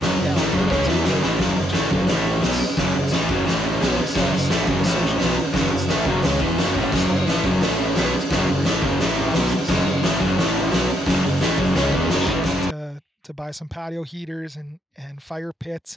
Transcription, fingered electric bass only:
0.01 0.17 F#1 loud
0.19 0.35 F#1 medium
0.37 0.52 A1 loud
0.53 0.69 F#1 loud
0.70 0.86 C#2 loud
0.89 1.04 E2 medium
1.06 1.21 F#1 medium
1.24 1.39 A1 loud
1.40 1.56 F#1 medium
1.57 1.73 F#1 medium
1.75 1.90 A1 loud
1.91 2.07 F#1 medium
2.09 2.41 A1 medium
2.43 2.60 B1 medium
2.62 muted fingered electric bass stroke soft
2.77 2.94 F#1 medium
2.96 3.12 F#1 medium
3.12 3.28 A1 medium
3.29 3.46 F#1 medium
3.48 3.80 A1 medium
3.81 3.98 B1 medium
4.00 muted fingered electric bass stroke soft
4.16 4.32 F#1 medium
4.35 4.51 F#1 medium
4.52 4.67 A1 loud
4.68 4.84 F#1 loud
4.87 5.19 A1 medium
5.21 5.37 B1 medium
5.39 muted fingered electric bass stroke soft
5.54 5.71 F#1 loud
5.74 5.90 F#1 medium
5.90 6.05 A1 loud
6.05 6.22 F#1 loud
6.24 6.40 C#2 loud
6.40 6.57 E2 medium
6.58 6.74 F#1 medium
6.75 6.92 A1 loud
6.93 7.09 F#1 medium
7.09 7.26 F#1 medium
7.27 7.44 A1 medium
7.44 7.61 F#1 medium
7.63 7.95 A1 loud
7.98 8.13 B1 medium
8.15 muted fingered electric bass stroke soft
8.31 8.47 F#1 medium
8.50 8.65 F#1 medium
8.66 8.82 A1 loud
8.83 8.99 F#1 loud
9.00 9.32 A1 loud
9.34 9.50 B1 medium
9.52 muted fingered electric bass stroke soft
9.69 9.83 F#1 medium
9.84 10.01 F#1 medium
10.03 10.19 A1 loud
10.20 10.36 F#1 loud
10.36 10.69 A1 loud
10.72 10.88 B1 medium
11.07 11.23 F#1 loud
11.24 11.40 F#1 medium
11.42 11.58 A1 loud
11.58 11.74 F#1 loud
11.75 11.92 C#2 loud
11.92 12.08 E2 loud
12.09 12.26 F#1 medium
12.27 12.43 A1 loud
12.44 12.71 F#1 medium

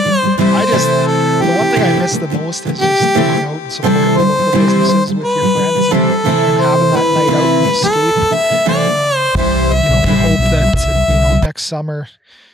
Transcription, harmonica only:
0.00 0.18 D5 medium
0.18 0.34 C5 medium
0.40 1.08 C5 medium
1.07 1.43 A4 medium
1.41 2.10 G4 medium
2.81 3.45 G4 medium
3.84 4.19 A4 medium
4.17 4.86 C5 medium
4.88 5.04 C5 medium
5.24 5.95 B4 medium
5.93 6.62 A4 medium
6.60 6.97 C5 medium
6.96 7.83 B4 medium
7.84 8.35 A4 medium
8.34 8.67 E5 medium
8.69 9.17 D5 medium
9.17 9.32 C5 medium
9.37 9.75 C5 medium
9.74 10.74 E5 loud
10.75 11.39 E5 medium

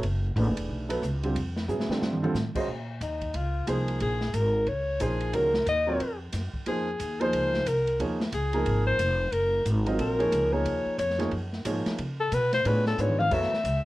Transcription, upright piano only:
0.36 0.86 E3 medium
0.36 0.86 A3 medium
0.36 0.86 D4 medium
0.36 0.86 G#4 medium
0.36 0.86 B4 medium
0.89 1.00 F#3 medium
0.89 1.01 B3 medium
0.89 1.01 E4 medium
0.89 1.01 A4 medium
0.89 1.01 B4 medium
1.23 1.34 D3 medium
1.23 1.34 G3 medium
1.23 1.35 C4 medium
1.23 1.35 F4 medium
1.23 1.35 G4 medium
1.68 1.87 C#3 medium
1.68 1.87 F#3 medium
1.68 1.87 B3 soft
1.68 1.87 E4 soft
1.68 1.87 G#4 medium
1.89 2.18 D3 medium
1.89 2.18 G3 medium
1.89 2.18 C4 soft
1.89 2.19 F4 medium
1.89 2.19 A4 medium
2.22 2.33 D3 medium
2.22 2.34 G3 medium
2.22 2.34 C4 medium
2.22 2.34 F4 medium
2.22 2.34 A4 medium
2.55 2.66 G#3 medium
2.55 2.67 C#4 medium
2.55 2.67 F#4 medium
2.55 2.67 C5 medium
2.55 2.67 D#5 medium
3.67 4.17 F3 medium
3.67 4.17 A#3 medium
3.67 4.17 D#4 medium
3.67 4.17 G#4 medium
3.67 4.18 C5 medium
5.00 5.50 F3 medium
5.00 5.50 A#3 medium
5.00 5.50 D#4 medium
5.00 5.51 G#4 soft
5.00 5.51 C5 medium
5.33 5.52 D#3 medium
5.33 5.52 G#3 medium
5.33 5.52 C#4 medium
5.33 5.53 F#4 medium
5.33 5.53 A#4 medium
5.87 5.98 F#3 medium
5.87 5.99 C4 medium
5.87 5.99 F4 medium
5.87 5.99 A#4 medium
5.87 5.99 C#5 medium
6.66 6.85 F3 medium
6.66 6.85 A#3 medium
6.66 6.85 D#4 medium
6.66 6.86 G#4 medium
6.66 6.86 C5 medium
7.20 7.64 F3 medium
7.20 7.64 A#3 medium
7.20 7.64 D#4 medium
7.20 7.64 G#4 medium
7.20 7.64 C5 medium
7.99 8.18 F3 medium
7.99 8.18 A#3 medium
7.99 8.18 D#4 medium
7.99 8.19 G#4 medium
7.99 8.19 C#5 medium
8.53 8.97 F3 medium
8.53 8.97 A#3 medium
8.53 8.97 D#4 medium
8.53 8.97 G#4 medium
8.53 8.97 A#4 medium
9.86 10.17 F#3 medium
9.86 10.17 C4 medium
9.86 10.18 F4 medium
9.86 10.18 A#4 medium
9.86 10.18 D#5 medium
10.19 10.50 F3 medium
10.19 10.51 A#3 medium
10.19 10.51 D#4 medium
10.19 10.51 G#4 medium
10.19 10.51 C#5 medium
10.52 10.96 F3 medium
10.52 10.96 A#3 medium
10.52 10.96 D#4 medium
10.52 10.96 G#4 medium
10.52 10.96 A#4 medium
11.18 11.30 F3 medium
11.18 11.30 A#3 medium
11.18 11.30 D#4 medium
11.18 11.31 G#4 medium
11.18 11.31 C#5 medium
11.65 11.98 F3 medium
11.65 11.98 A#3 medium
11.65 11.98 D#4 medium
11.65 11.99 G#4 medium
11.65 11.99 C#5 medium
12.65 12.97 B3 medium
12.65 12.97 D4 soft
12.65 12.97 F4 medium
12.65 12.97 G#4 medium
12.65 12.97 C#5 medium
12.98 13.17 B3 medium
12.98 13.17 D4 medium
12.98 13.17 F4 medium
12.98 13.17 G#4 soft
12.98 13.17 B4 medium
13.31 13.50 F#3 medium
13.31 13.50 B3 medium
13.31 13.50 E4 medium
13.31 13.50 A4 medium
13.31 13.50 C#5 medium

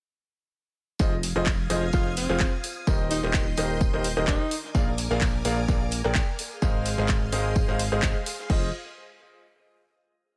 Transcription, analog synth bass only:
1.00 1.33 F1 medium
1.36 1.68 F1 loud
1.70 1.91 F1 loud
2.29 2.46 F1 loud
2.87 3.21 D#1 loud
3.23 3.55 D#1 loud
3.58 3.91 D#1 loud
3.94 4.14 D#1 loud
4.17 4.26 D#1 loud
4.28 4.38 D#1 loud
4.75 5.08 A#1 medium
5.11 5.43 A#1 loud
5.45 5.66 A#1 loud
6.04 6.21 A#1 loud
6.62 6.96 G#1 loud
6.98 7.30 G#1 loud
7.33 7.66 G#1 loud
7.69 7.90 G#1 loud
7.92 8.01 G#1 loud
8.50 8.72 F1 loud

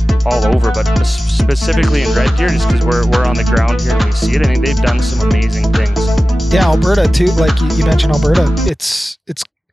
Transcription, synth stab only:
1.83 2.13 E3 medium
1.83 2.13 A3 medium
1.83 2.13 E4 medium
2.16 2.23 E3 medium
2.16 2.23 A3 medium
2.16 2.23 E4 medium
2.48 2.78 E3 medium
2.48 2.78 A3 medium
2.48 2.78 E4 medium
2.81 3.22 E3 medium
2.81 3.22 A3 medium
2.81 3.22 E4 loud
3.24 3.35 E3 medium
3.24 3.35 A3 medium
3.24 3.35 E4 medium
3.57 3.87 E3 medium
3.57 3.87 A3 medium
3.57 3.87 E4 medium
3.90 3.97 E3 medium
3.90 3.97 A3 medium
3.90 3.97 E4 medium
4.22 4.52 E3 medium
4.22 4.52 A3 medium
4.22 4.52 E4 medium
4.55 4.96 E3 medium
4.55 4.96 A3 medium
4.55 4.96 E4 loud
4.98 5.09 E3 medium
4.98 5.09 A3 medium
4.98 5.09 E4 medium
5.31 5.61 E3 medium
5.31 5.61 A3 medium
5.31 5.61 E4 medium
5.64 5.70 E3 medium
5.64 5.70 A3 medium
5.64 5.70 E4 medium
5.96 6.26 E3 medium
5.96 6.26 A3 medium
5.96 6.26 E4 medium
6.29 6.70 E3 medium
6.29 6.70 A3 medium
6.29 6.70 E4 medium
6.72 6.83 E3 medium
6.72 6.83 A3 medium
6.72 6.83 E4 medium
7.05 7.35 E3 medium
7.05 7.35 A3 medium
7.05 7.35 E4 medium
7.38 7.44 E3 medium
7.38 7.44 A3 medium
7.38 7.44 E4 medium
7.70 8.00 E3 medium
7.70 8.00 A3 medium
7.70 8.00 E4 medium
8.03 8.44 E3 medium
8.03 8.44 A3 medium
8.03 8.44 E4 loud
8.46 8.57 E3 medium
8.46 8.57 A3 medium
8.46 8.57 E4 medium

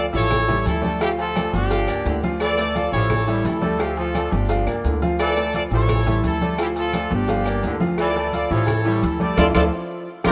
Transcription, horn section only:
0.15 0.63 A4 medium
0.15 0.64 C#5 loud
0.67 1.00 E4 medium
0.67 1.02 A4 medium
1.02 1.09 E4 medium
1.02 1.10 G4 loud
1.20 1.51 F4 medium
1.20 1.52 A4 loud
1.54 2.20 D4 medium
1.54 2.20 G4 loud
2.42 2.74 A4 medium
2.42 2.73 D5 loud
2.76 2.92 A4 medium
2.76 2.92 D5 loud
2.93 3.42 A4 medium
2.93 3.42 C#5 loud
3.45 3.80 E4 medium
3.45 3.80 A4 medium
3.80 3.98 E4 medium
3.80 3.97 G4 loud
3.97 4.33 F4 medium
3.97 4.32 A4 medium
4.32 4.76 D4 medium
4.32 4.75 G4 medium
5.21 5.53 A4 loud
5.21 5.52 D5 loud
5.55 5.63 A4 medium
5.55 5.63 D5 loud
5.74 6.21 A4 medium
5.74 6.22 C#5 loud
6.27 6.58 E4 medium
6.27 6.58 A4 medium
6.61 6.68 E4 medium
6.61 6.68 G4 loud
6.78 7.10 F4 medium
6.78 7.10 A4 loud
7.13 7.78 D4 medium
7.13 7.78 G4 loud
8.00 8.32 A4 medium
8.00 8.32 D5 loud
8.34 8.50 A4 medium
8.34 8.50 D5 loud
8.52 9.03 A4 medium
8.52 9.04 C#5 loud
9.04 9.21 E4 medium
9.04 9.20 A4 medium
9.21 9.37 A4 medium
9.21 9.37 D5 loud
9.38 9.47 F4 loud
9.38 9.46 A4 loud
9.38 9.47 D5 loud
9.54 9.63 F4 medium
9.54 9.63 A4 medium
9.54 9.63 D5 medium
10.26 10.31 F4 loud
10.26 10.31 G4 loud
10.26 10.31 A#4 loud

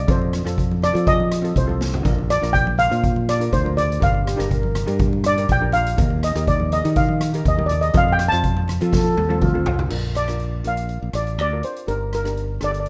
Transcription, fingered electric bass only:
0.08 0.43 F2 loud
0.45 0.91 F2 medium
0.95 1.52 F3 loud
1.56 2.01 C2 loud
2.05 2.39 A#1 medium
2.42 2.87 A#1 medium
2.92 3.48 A#2 medium
3.52 3.98 D2 loud
4.02 4.36 G1 loud
4.40 4.84 G1 medium
4.88 5.45 G2 loud
5.49 5.94 A#1 loud
5.98 6.33 D#2 loud
6.35 6.81 D#2 loud
6.85 7.42 D#3 medium
7.46 7.91 D#2 loud
7.94 8.29 F2 loud
8.33 8.77 F2 medium
8.82 9.15 F3 loud
9.18 9.40 D#2 medium
9.42 9.64 D2 medium
9.67 9.89 C2 medium
9.92 10.61 A#1 medium
10.65 11.00 A#1 medium
11.02 11.13 A#1 medium
11.13 11.38 A1 medium
11.38 11.61 D2 medium
11.88 12.58 G1 medium
12.62 12.89 G1 medium

